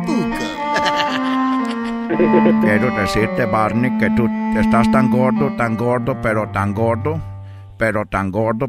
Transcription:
\new Staff \with { instrumentName = "Cello" } { \time 4/4 \key g \minor \tempo 4 = 55 bes16 ees'16 d'8 c'8 bes8 <d a>8 g8 fis8 a8 | a4 g8 bes,8 g,4 r8. a16 | }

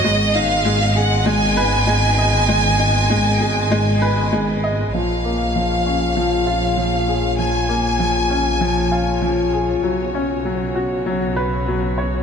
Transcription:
<<
  \new Staff \with { instrumentName = "Violin section" } { \time 4/4 \key ais \phrygian \tempo 4 = 98 dis''8 eis''4 fis''8 gis''2~ | gis''2. r4 | eis''1 | gis''2.~ gis''8 r8 |
r1 | }
  \new Staff \with { instrumentName = "String quartet" } { \time 4/4 \key ais \phrygian << { dis''1~ | dis''1 | cis''1~ | cis''1~ |
cis''1 | } \\ { <dis b gis'>1~ | <dis b gis'>1 | <eis ais gis'>1~ | <eis ais gis'>1 |
<cis b fis'>1 | } >> }
  \new Staff \with { instrumentName = "Upright piano" } { \time 4/4 \key ais \phrygian gis8 dis'8 gis8 gis'8 gis8 b'8 gis8 dis''8 | gis8 dis'8 gis8 gis'8 gis8 b'8 gis8 dis''8 | eis8 ais8 eis8 cis'8 eis8 eis'8 eis8 gis'8 | eis8 ais8 eis8 cis'8 eis8 eis'8 eis8 gis'8 |
fis8 cis'8 fis8 fis'8 fis8 b'8 fis8 cis''8 | }
  \new Staff \with { instrumentName = "Double bass section" } { \clef bass \time 4/4 \key ais \phrygian gis,,1~ | gis,,1 | ais,,1~ | ais,,1 |
b,,1 | }
>>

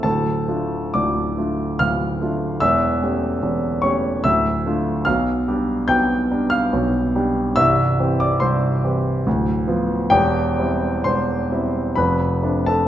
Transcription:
<<
  \new Staff \with { instrumentName = "Grand piano" } { \time 3/4 \key d \dorian \tempo 4 = 72 <a' a''>4 <d'' d'''>4 <f'' f'''>4 | <e'' e'''>4. <cis'' cis'''>8 <e'' e'''>4 | \key c \major <f'' f'''>4 <g'' g'''>8. <f'' f'''>4~ <f'' f'''>16 | <e'' e'''>8. <d'' d'''>16 <c'' c'''>4 r4 |
<g' g''>4 <c'' c'''>4 <b' b''>8. <a' a''>16 | }
  \new Staff \with { instrumentName = "Grand piano" } { \clef bass \time 3/4 \key d \dorian <d,, d,>8 <a d' f'>8 <d,, d,>8 <a d' f'>8 <d,, d,>8 <a d' f'>8 | <e,, e,>8 <a cis' g'>8 <e,, e,>8 <a cis' g'>8 <d,, d,>8 <a d' f'>8 | \key c \major <b,, b,>8 <g d' g'>8 <b,, b,>8 <g d' g'>8 <b,, b,>8 <g d' g'>8 | <c,, c,>8 <e c' g'>8 <c,, c,>8 <e c' g'>8 <d,, d,>8 <f b f'>8 |
<e,, e,>8 <g c' e'>8 <e,, e,>8 <g c' e'>8 <f,, f,>8 <a c' d'>8 | }
>>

